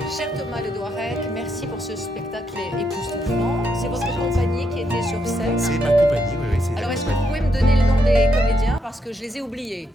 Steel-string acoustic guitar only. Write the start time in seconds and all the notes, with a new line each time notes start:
Already playing: A#3 D#4 G4
0.00 D#3
0.34 G4
0.54 D#3 G4
0.90 D#4
1.10 D#3 D#4 G4
1.62 D#3 G4
1.98 G4
2.18 D#3
2.53 G4
2.72 D#3 F4
2.90 G4
3.07 D#4
3.27 A#2 A#3 D4 F4
3.81 A#2 D4
4.16 F4
4.35 A#2
4.70 D4
4.89 A#2 F4
5.25 A#3
5.44 A#2 A#3 D4 F4
5.97 A#2 D4
6.30 F4
6.51 A#2
6.86 C4
6.96 D4
7.06 G#2
7.38 G2
7.60 F2 A3 C4 A4
8.14 F2 C4
8.49 A4
8.68 F2